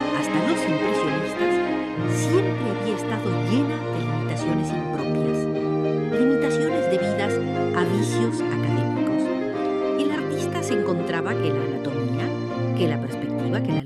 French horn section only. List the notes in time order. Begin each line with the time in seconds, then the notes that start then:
0.78 C4 G#4
1.97 A#3 F4
3.19 A#3 F4
4.38 A#3 D#4
6.69 C4 F4
7.83 D4
8.96 C4 D#4
9.54 C4 D#4
10.10 C4 F4
10.71 C4 F4
11.30 A#3 D4
11.90 A#3
12.20 D4
12.50 C4
12.79 A#3
13.07 D4
13.39 C4
13.68 A#3 D#4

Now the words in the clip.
hasta los impresionistas, siempre había estado llena de limitaciones impropias. limitaciones debidas a vicios académicos. El artista se encontraba que la anatomía, que la perspectiva, que la